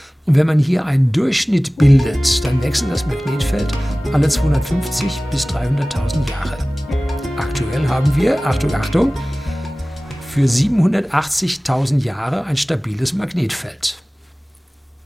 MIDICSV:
0, 0, Header, 1, 6, 480
1, 0, Start_track
1, 0, Key_signature, -5, "major"
1, 0, Tempo, 638298
1, 1359, Time_signature, 4, 2, 24, 8
1, 9659, End_track
2, 0, Start_track
2, 0, Title_t, "Hollow-body jazz guitar"
2, 0, Program_c, 0, 26
2, 1336, Note_on_c, 0, 61, 80
2, 1345, Note_on_c, 0, 72, 73
2, 1355, Note_on_c, 0, 75, 76
2, 1366, Note_on_c, 0, 77, 86
2, 2522, Note_off_c, 0, 61, 0
2, 2527, Note_off_c, 0, 72, 0
2, 2532, Note_off_c, 0, 75, 0
2, 2537, Note_off_c, 0, 77, 0
2, 2544, Note_on_c, 0, 61, 60
2, 2554, Note_on_c, 0, 72, 58
2, 2560, Note_on_c, 0, 75, 58
2, 2573, Note_on_c, 0, 77, 65
2, 3246, Note_off_c, 0, 61, 0
2, 3251, Note_off_c, 0, 72, 0
2, 3254, Note_off_c, 0, 75, 0
2, 3261, Note_off_c, 0, 77, 0
2, 3262, Note_on_c, 0, 59, 80
2, 3272, Note_on_c, 0, 70, 77
2, 3279, Note_on_c, 0, 73, 75
2, 3288, Note_on_c, 0, 75, 93
2, 4445, Note_off_c, 0, 59, 0
2, 4450, Note_off_c, 0, 70, 0
2, 4454, Note_off_c, 0, 73, 0
2, 4458, Note_off_c, 0, 75, 0
2, 4470, Note_on_c, 0, 59, 78
2, 4476, Note_on_c, 0, 70, 67
2, 4481, Note_on_c, 0, 73, 63
2, 4484, Note_on_c, 0, 75, 85
2, 4640, Note_off_c, 0, 59, 0
2, 4643, Note_off_c, 0, 70, 0
2, 4644, Note_off_c, 0, 73, 0
2, 4647, Note_off_c, 0, 75, 0
2, 5182, Note_on_c, 0, 61, 91
2, 5191, Note_on_c, 0, 72, 77
2, 5200, Note_on_c, 0, 75, 79
2, 5207, Note_on_c, 0, 77, 93
2, 6365, Note_off_c, 0, 61, 0
2, 6370, Note_off_c, 0, 72, 0
2, 6374, Note_off_c, 0, 75, 0
2, 6378, Note_off_c, 0, 77, 0
2, 6383, Note_on_c, 0, 61, 69
2, 6392, Note_on_c, 0, 72, 61
2, 6400, Note_on_c, 0, 75, 61
2, 6411, Note_on_c, 0, 77, 70
2, 7086, Note_off_c, 0, 61, 0
2, 7090, Note_off_c, 0, 72, 0
2, 7094, Note_off_c, 0, 75, 0
2, 7100, Note_off_c, 0, 77, 0
2, 7108, Note_on_c, 0, 51, 91
2, 7114, Note_on_c, 0, 58, 78
2, 7121, Note_on_c, 0, 73, 81
2, 7134, Note_on_c, 0, 78, 93
2, 8288, Note_off_c, 0, 51, 0
2, 8291, Note_off_c, 0, 58, 0
2, 8295, Note_off_c, 0, 73, 0
2, 8301, Note_off_c, 0, 78, 0
2, 8306, Note_on_c, 0, 51, 78
2, 8311, Note_on_c, 0, 58, 70
2, 8316, Note_on_c, 0, 73, 73
2, 8321, Note_on_c, 0, 78, 93
2, 8478, Note_off_c, 0, 51, 0
2, 8480, Note_off_c, 0, 58, 0
2, 8483, Note_off_c, 0, 73, 0
2, 8485, Note_off_c, 0, 78, 0
2, 9659, End_track
3, 0, Start_track
3, 0, Title_t, "Nylon-string guitar"
3, 0, Program_c, 1, 24
3, 1367, Note_on_c, 1, 68, 92
3, 1609, Note_off_c, 1, 68, 0
3, 1612, Note_on_c, 1, 65, 84
3, 2089, Note_off_c, 1, 65, 0
3, 2092, Note_on_c, 1, 66, 87
3, 2309, Note_off_c, 1, 66, 0
3, 2338, Note_on_c, 1, 68, 94
3, 2808, Note_off_c, 1, 68, 0
3, 2811, Note_on_c, 1, 70, 98
3, 2874, Note_off_c, 1, 70, 0
3, 3052, Note_on_c, 1, 68, 84
3, 3288, Note_off_c, 1, 68, 0
3, 3291, Note_on_c, 1, 70, 97
3, 3532, Note_off_c, 1, 70, 0
3, 3540, Note_on_c, 1, 66, 81
3, 4940, Note_off_c, 1, 66, 0
3, 5205, Note_on_c, 1, 68, 85
3, 5444, Note_off_c, 1, 68, 0
3, 5447, Note_on_c, 1, 65, 85
3, 5878, Note_off_c, 1, 65, 0
3, 5881, Note_on_c, 1, 68, 62
3, 5923, Note_off_c, 1, 68, 0
3, 5927, Note_on_c, 1, 66, 84
3, 5991, Note_off_c, 1, 66, 0
3, 6166, Note_on_c, 1, 68, 92
3, 6884, Note_off_c, 1, 68, 0
3, 6887, Note_on_c, 1, 70, 90
3, 8533, Note_off_c, 1, 70, 0
3, 9659, End_track
4, 0, Start_track
4, 0, Title_t, "Analog synth pad"
4, 0, Program_c, 2, 89
4, 1361, Note_on_c, 2, 77, 92
4, 1362, Note_on_c, 2, 49, 80
4, 1362, Note_on_c, 2, 72, 76
4, 1363, Note_on_c, 2, 63, 72
4, 3261, Note_off_c, 2, 77, 0
4, 3262, Note_off_c, 2, 49, 0
4, 3262, Note_off_c, 2, 72, 0
4, 3284, Note_on_c, 2, 59, 75
4, 3285, Note_on_c, 2, 70, 79
4, 4931, Note_off_c, 2, 63, 0
4, 4945, Note_off_c, 2, 59, 0
4, 4945, Note_off_c, 2, 70, 0
4, 4956, Note_on_c, 2, 63, 75
4, 4957, Note_on_c, 2, 77, 90
4, 4958, Note_on_c, 2, 49, 87
4, 4958, Note_on_c, 2, 72, 78
4, 7096, Note_off_c, 2, 63, 0
4, 7096, Note_off_c, 2, 77, 0
4, 7097, Note_off_c, 2, 49, 0
4, 7097, Note_off_c, 2, 72, 0
4, 7111, Note_on_c, 2, 61, 73
4, 7112, Note_on_c, 2, 58, 75
4, 7112, Note_on_c, 2, 66, 92
4, 7114, Note_on_c, 2, 51, 76
4, 9016, Note_off_c, 2, 61, 0
4, 9016, Note_off_c, 2, 66, 0
4, 9017, Note_off_c, 2, 51, 0
4, 9017, Note_off_c, 2, 58, 0
4, 9659, End_track
5, 0, Start_track
5, 0, Title_t, "Upright bass"
5, 0, Program_c, 3, 32
5, 1361, Note_on_c, 3, 37, 92
5, 1527, Note_off_c, 3, 37, 0
5, 1602, Note_on_c, 3, 37, 75
5, 2141, Note_off_c, 3, 37, 0
5, 2560, Note_on_c, 3, 32, 90
5, 2648, Note_off_c, 3, 32, 0
5, 2696, Note_on_c, 3, 32, 76
5, 2982, Note_off_c, 3, 32, 0
5, 3039, Note_on_c, 3, 37, 88
5, 3206, Note_off_c, 3, 37, 0
5, 3279, Note_on_c, 3, 35, 94
5, 3446, Note_off_c, 3, 35, 0
5, 3521, Note_on_c, 3, 35, 69
5, 4060, Note_off_c, 3, 35, 0
5, 4478, Note_on_c, 3, 30, 84
5, 4567, Note_off_c, 3, 30, 0
5, 4611, Note_on_c, 3, 30, 78
5, 4900, Note_off_c, 3, 30, 0
5, 4957, Note_on_c, 3, 37, 94
5, 5125, Note_off_c, 3, 37, 0
5, 5198, Note_on_c, 3, 37, 91
5, 5366, Note_off_c, 3, 37, 0
5, 5437, Note_on_c, 3, 37, 73
5, 5978, Note_off_c, 3, 37, 0
5, 6396, Note_on_c, 3, 32, 89
5, 6486, Note_off_c, 3, 32, 0
5, 6531, Note_on_c, 3, 32, 77
5, 6820, Note_off_c, 3, 32, 0
5, 6875, Note_on_c, 3, 37, 97
5, 7044, Note_off_c, 3, 37, 0
5, 7118, Note_on_c, 3, 39, 93
5, 7286, Note_off_c, 3, 39, 0
5, 7358, Note_on_c, 3, 39, 75
5, 7899, Note_off_c, 3, 39, 0
5, 8317, Note_on_c, 3, 34, 89
5, 8406, Note_off_c, 3, 34, 0
5, 8452, Note_on_c, 3, 34, 81
5, 8740, Note_off_c, 3, 34, 0
5, 8798, Note_on_c, 3, 34, 90
5, 8887, Note_off_c, 3, 34, 0
5, 8930, Note_on_c, 3, 39, 93
5, 9001, Note_off_c, 3, 39, 0
5, 9659, End_track
6, 0, Start_track
6, 0, Title_t, "Drums"
6, 1359, Note_on_c, 9, 36, 104
6, 1364, Note_on_c, 9, 82, 29
6, 1435, Note_off_c, 9, 36, 0
6, 1439, Note_off_c, 9, 82, 0
6, 1498, Note_on_c, 9, 46, 45
6, 1498, Note_on_c, 9, 77, 75
6, 1574, Note_off_c, 9, 46, 0
6, 1574, Note_off_c, 9, 77, 0
6, 1605, Note_on_c, 9, 82, 64
6, 1612, Note_on_c, 9, 60, 50
6, 1680, Note_off_c, 9, 82, 0
6, 1687, Note_off_c, 9, 60, 0
6, 1735, Note_on_c, 9, 36, 55
6, 1737, Note_on_c, 9, 46, 53
6, 1740, Note_on_c, 9, 82, 39
6, 1810, Note_off_c, 9, 36, 0
6, 1813, Note_off_c, 9, 46, 0
6, 1816, Note_off_c, 9, 82, 0
6, 1838, Note_on_c, 9, 63, 88
6, 1842, Note_on_c, 9, 26, 99
6, 1842, Note_on_c, 9, 60, 82
6, 1844, Note_on_c, 9, 82, 31
6, 1913, Note_off_c, 9, 63, 0
6, 1917, Note_off_c, 9, 26, 0
6, 1917, Note_off_c, 9, 60, 0
6, 1920, Note_off_c, 9, 82, 0
6, 1974, Note_on_c, 9, 46, 40
6, 2049, Note_off_c, 9, 46, 0
6, 2085, Note_on_c, 9, 82, 68
6, 2160, Note_off_c, 9, 82, 0
6, 2215, Note_on_c, 9, 36, 98
6, 2215, Note_on_c, 9, 60, 51
6, 2216, Note_on_c, 9, 63, 59
6, 2219, Note_on_c, 9, 46, 52
6, 2221, Note_on_c, 9, 82, 41
6, 2290, Note_off_c, 9, 36, 0
6, 2291, Note_off_c, 9, 60, 0
6, 2291, Note_off_c, 9, 63, 0
6, 2294, Note_off_c, 9, 46, 0
6, 2297, Note_off_c, 9, 82, 0
6, 2328, Note_on_c, 9, 82, 31
6, 2403, Note_off_c, 9, 82, 0
6, 2457, Note_on_c, 9, 60, 83
6, 2461, Note_on_c, 9, 46, 28
6, 2461, Note_on_c, 9, 77, 68
6, 2532, Note_off_c, 9, 60, 0
6, 2536, Note_off_c, 9, 46, 0
6, 2536, Note_off_c, 9, 77, 0
6, 2560, Note_on_c, 9, 36, 82
6, 2567, Note_on_c, 9, 82, 75
6, 2635, Note_off_c, 9, 36, 0
6, 2642, Note_off_c, 9, 82, 0
6, 2697, Note_on_c, 9, 64, 65
6, 2698, Note_on_c, 9, 46, 52
6, 2701, Note_on_c, 9, 82, 42
6, 2773, Note_off_c, 9, 64, 0
6, 2774, Note_off_c, 9, 46, 0
6, 2776, Note_off_c, 9, 82, 0
6, 2799, Note_on_c, 9, 60, 50
6, 2805, Note_on_c, 9, 26, 102
6, 2808, Note_on_c, 9, 82, 32
6, 2875, Note_off_c, 9, 60, 0
6, 2880, Note_off_c, 9, 26, 0
6, 2883, Note_off_c, 9, 82, 0
6, 2932, Note_on_c, 9, 64, 82
6, 2941, Note_on_c, 9, 46, 30
6, 3007, Note_off_c, 9, 64, 0
6, 3017, Note_off_c, 9, 46, 0
6, 3044, Note_on_c, 9, 60, 75
6, 3045, Note_on_c, 9, 82, 68
6, 3119, Note_off_c, 9, 60, 0
6, 3120, Note_off_c, 9, 82, 0
6, 3182, Note_on_c, 9, 46, 54
6, 3185, Note_on_c, 9, 82, 38
6, 3257, Note_off_c, 9, 46, 0
6, 3260, Note_off_c, 9, 82, 0
6, 3287, Note_on_c, 9, 82, 32
6, 3362, Note_off_c, 9, 82, 0
6, 3414, Note_on_c, 9, 60, 53
6, 3418, Note_on_c, 9, 46, 44
6, 3418, Note_on_c, 9, 77, 71
6, 3489, Note_off_c, 9, 60, 0
6, 3493, Note_off_c, 9, 46, 0
6, 3493, Note_off_c, 9, 77, 0
6, 3526, Note_on_c, 9, 82, 72
6, 3601, Note_off_c, 9, 82, 0
6, 3650, Note_on_c, 9, 60, 77
6, 3656, Note_on_c, 9, 46, 53
6, 3659, Note_on_c, 9, 82, 42
6, 3725, Note_off_c, 9, 60, 0
6, 3731, Note_off_c, 9, 46, 0
6, 3734, Note_off_c, 9, 82, 0
6, 3751, Note_on_c, 9, 63, 94
6, 3765, Note_on_c, 9, 26, 103
6, 3768, Note_on_c, 9, 82, 32
6, 3826, Note_off_c, 9, 63, 0
6, 3840, Note_off_c, 9, 26, 0
6, 3843, Note_off_c, 9, 82, 0
6, 3895, Note_on_c, 9, 46, 37
6, 3970, Note_off_c, 9, 46, 0
6, 3994, Note_on_c, 9, 60, 51
6, 4004, Note_on_c, 9, 82, 74
6, 4070, Note_off_c, 9, 60, 0
6, 4079, Note_off_c, 9, 82, 0
6, 4128, Note_on_c, 9, 63, 66
6, 4133, Note_on_c, 9, 36, 98
6, 4136, Note_on_c, 9, 46, 53
6, 4139, Note_on_c, 9, 82, 44
6, 4204, Note_off_c, 9, 63, 0
6, 4208, Note_off_c, 9, 36, 0
6, 4211, Note_off_c, 9, 46, 0
6, 4214, Note_off_c, 9, 82, 0
6, 4231, Note_on_c, 9, 60, 72
6, 4243, Note_on_c, 9, 82, 32
6, 4306, Note_off_c, 9, 60, 0
6, 4319, Note_off_c, 9, 82, 0
6, 4375, Note_on_c, 9, 46, 28
6, 4375, Note_on_c, 9, 77, 69
6, 4450, Note_off_c, 9, 46, 0
6, 4450, Note_off_c, 9, 77, 0
6, 4478, Note_on_c, 9, 36, 96
6, 4479, Note_on_c, 9, 82, 74
6, 4553, Note_off_c, 9, 36, 0
6, 4554, Note_off_c, 9, 82, 0
6, 4609, Note_on_c, 9, 64, 74
6, 4612, Note_on_c, 9, 60, 44
6, 4613, Note_on_c, 9, 46, 51
6, 4616, Note_on_c, 9, 82, 41
6, 4684, Note_off_c, 9, 64, 0
6, 4687, Note_off_c, 9, 60, 0
6, 4688, Note_off_c, 9, 46, 0
6, 4691, Note_off_c, 9, 82, 0
6, 4718, Note_on_c, 9, 26, 105
6, 4721, Note_on_c, 9, 82, 35
6, 4794, Note_off_c, 9, 26, 0
6, 4796, Note_off_c, 9, 82, 0
6, 4848, Note_on_c, 9, 60, 73
6, 4851, Note_on_c, 9, 64, 88
6, 4853, Note_on_c, 9, 46, 30
6, 4923, Note_off_c, 9, 60, 0
6, 4926, Note_off_c, 9, 64, 0
6, 4928, Note_off_c, 9, 46, 0
6, 4962, Note_on_c, 9, 82, 78
6, 5037, Note_off_c, 9, 82, 0
6, 5093, Note_on_c, 9, 46, 51
6, 5096, Note_on_c, 9, 82, 39
6, 5168, Note_off_c, 9, 46, 0
6, 5171, Note_off_c, 9, 82, 0
6, 5197, Note_on_c, 9, 36, 108
6, 5200, Note_on_c, 9, 60, 51
6, 5201, Note_on_c, 9, 82, 31
6, 5273, Note_off_c, 9, 36, 0
6, 5275, Note_off_c, 9, 60, 0
6, 5276, Note_off_c, 9, 82, 0
6, 5332, Note_on_c, 9, 46, 39
6, 5332, Note_on_c, 9, 77, 68
6, 5408, Note_off_c, 9, 46, 0
6, 5408, Note_off_c, 9, 77, 0
6, 5437, Note_on_c, 9, 60, 72
6, 5443, Note_on_c, 9, 82, 77
6, 5512, Note_off_c, 9, 60, 0
6, 5518, Note_off_c, 9, 82, 0
6, 5572, Note_on_c, 9, 36, 63
6, 5573, Note_on_c, 9, 46, 52
6, 5576, Note_on_c, 9, 82, 43
6, 5647, Note_off_c, 9, 36, 0
6, 5649, Note_off_c, 9, 46, 0
6, 5652, Note_off_c, 9, 82, 0
6, 5673, Note_on_c, 9, 63, 90
6, 5679, Note_on_c, 9, 26, 96
6, 5682, Note_on_c, 9, 82, 31
6, 5748, Note_off_c, 9, 63, 0
6, 5755, Note_off_c, 9, 26, 0
6, 5757, Note_off_c, 9, 82, 0
6, 5813, Note_on_c, 9, 46, 39
6, 5813, Note_on_c, 9, 60, 54
6, 5888, Note_off_c, 9, 46, 0
6, 5888, Note_off_c, 9, 60, 0
6, 5924, Note_on_c, 9, 82, 71
6, 5999, Note_off_c, 9, 82, 0
6, 6051, Note_on_c, 9, 36, 103
6, 6057, Note_on_c, 9, 46, 49
6, 6058, Note_on_c, 9, 60, 76
6, 6060, Note_on_c, 9, 82, 43
6, 6061, Note_on_c, 9, 63, 56
6, 6127, Note_off_c, 9, 36, 0
6, 6132, Note_off_c, 9, 46, 0
6, 6133, Note_off_c, 9, 60, 0
6, 6135, Note_off_c, 9, 82, 0
6, 6136, Note_off_c, 9, 63, 0
6, 6163, Note_on_c, 9, 82, 34
6, 6239, Note_off_c, 9, 82, 0
6, 6297, Note_on_c, 9, 46, 29
6, 6297, Note_on_c, 9, 77, 70
6, 6373, Note_off_c, 9, 46, 0
6, 6373, Note_off_c, 9, 77, 0
6, 6396, Note_on_c, 9, 36, 97
6, 6400, Note_on_c, 9, 60, 47
6, 6403, Note_on_c, 9, 82, 78
6, 6471, Note_off_c, 9, 36, 0
6, 6475, Note_off_c, 9, 60, 0
6, 6478, Note_off_c, 9, 82, 0
6, 6535, Note_on_c, 9, 64, 69
6, 6536, Note_on_c, 9, 46, 51
6, 6539, Note_on_c, 9, 82, 44
6, 6610, Note_off_c, 9, 64, 0
6, 6611, Note_off_c, 9, 46, 0
6, 6614, Note_off_c, 9, 82, 0
6, 6638, Note_on_c, 9, 60, 74
6, 6642, Note_on_c, 9, 26, 106
6, 6645, Note_on_c, 9, 82, 37
6, 6713, Note_off_c, 9, 60, 0
6, 6718, Note_off_c, 9, 26, 0
6, 6720, Note_off_c, 9, 82, 0
6, 6770, Note_on_c, 9, 64, 86
6, 6781, Note_on_c, 9, 46, 28
6, 6845, Note_off_c, 9, 64, 0
6, 6856, Note_off_c, 9, 46, 0
6, 6887, Note_on_c, 9, 82, 82
6, 6962, Note_off_c, 9, 82, 0
6, 7007, Note_on_c, 9, 60, 52
6, 7017, Note_on_c, 9, 46, 49
6, 7020, Note_on_c, 9, 82, 45
6, 7082, Note_off_c, 9, 60, 0
6, 7092, Note_off_c, 9, 46, 0
6, 7095, Note_off_c, 9, 82, 0
6, 7125, Note_on_c, 9, 82, 31
6, 7200, Note_off_c, 9, 82, 0
6, 7248, Note_on_c, 9, 60, 71
6, 7256, Note_on_c, 9, 46, 37
6, 7256, Note_on_c, 9, 77, 69
6, 7323, Note_off_c, 9, 60, 0
6, 7331, Note_off_c, 9, 46, 0
6, 7331, Note_off_c, 9, 77, 0
6, 7362, Note_on_c, 9, 82, 70
6, 7437, Note_off_c, 9, 82, 0
6, 7493, Note_on_c, 9, 46, 52
6, 7496, Note_on_c, 9, 82, 46
6, 7568, Note_off_c, 9, 46, 0
6, 7571, Note_off_c, 9, 82, 0
6, 7596, Note_on_c, 9, 60, 49
6, 7596, Note_on_c, 9, 63, 90
6, 7601, Note_on_c, 9, 26, 94
6, 7604, Note_on_c, 9, 82, 30
6, 7671, Note_off_c, 9, 60, 0
6, 7672, Note_off_c, 9, 63, 0
6, 7676, Note_off_c, 9, 26, 0
6, 7679, Note_off_c, 9, 82, 0
6, 7735, Note_on_c, 9, 46, 38
6, 7810, Note_off_c, 9, 46, 0
6, 7831, Note_on_c, 9, 60, 76
6, 7846, Note_on_c, 9, 82, 75
6, 7906, Note_off_c, 9, 60, 0
6, 7921, Note_off_c, 9, 82, 0
6, 7968, Note_on_c, 9, 63, 71
6, 7970, Note_on_c, 9, 36, 103
6, 7979, Note_on_c, 9, 46, 52
6, 7982, Note_on_c, 9, 82, 44
6, 8043, Note_off_c, 9, 63, 0
6, 8045, Note_off_c, 9, 36, 0
6, 8054, Note_off_c, 9, 46, 0
6, 8057, Note_off_c, 9, 82, 0
6, 8086, Note_on_c, 9, 82, 33
6, 8161, Note_off_c, 9, 82, 0
6, 8209, Note_on_c, 9, 60, 52
6, 8216, Note_on_c, 9, 46, 26
6, 8216, Note_on_c, 9, 77, 65
6, 8284, Note_off_c, 9, 60, 0
6, 8291, Note_off_c, 9, 46, 0
6, 8291, Note_off_c, 9, 77, 0
6, 8316, Note_on_c, 9, 36, 90
6, 8325, Note_on_c, 9, 82, 77
6, 8391, Note_off_c, 9, 36, 0
6, 8400, Note_off_c, 9, 82, 0
6, 8443, Note_on_c, 9, 60, 61
6, 8448, Note_on_c, 9, 64, 69
6, 8455, Note_on_c, 9, 46, 49
6, 8458, Note_on_c, 9, 82, 45
6, 8518, Note_off_c, 9, 60, 0
6, 8523, Note_off_c, 9, 64, 0
6, 8530, Note_off_c, 9, 46, 0
6, 8533, Note_off_c, 9, 82, 0
6, 8559, Note_on_c, 9, 26, 101
6, 8562, Note_on_c, 9, 82, 35
6, 8634, Note_off_c, 9, 26, 0
6, 8637, Note_off_c, 9, 82, 0
6, 8691, Note_on_c, 9, 64, 95
6, 8694, Note_on_c, 9, 46, 28
6, 8766, Note_off_c, 9, 64, 0
6, 8769, Note_off_c, 9, 46, 0
6, 8791, Note_on_c, 9, 60, 52
6, 8802, Note_on_c, 9, 82, 74
6, 8866, Note_off_c, 9, 60, 0
6, 8877, Note_off_c, 9, 82, 0
6, 8933, Note_on_c, 9, 46, 46
6, 8936, Note_on_c, 9, 82, 44
6, 9008, Note_off_c, 9, 46, 0
6, 9011, Note_off_c, 9, 82, 0
6, 9659, End_track
0, 0, End_of_file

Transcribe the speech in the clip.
Und wenn man hier einen Durchschnitt bildet, dann wechselt das Magnetfeld alle 250 bis 300.000 Jahre. Aktuell haben wir, Achtung, Achtung, für 780.000 Jahre ein stabiles Magnetfeld.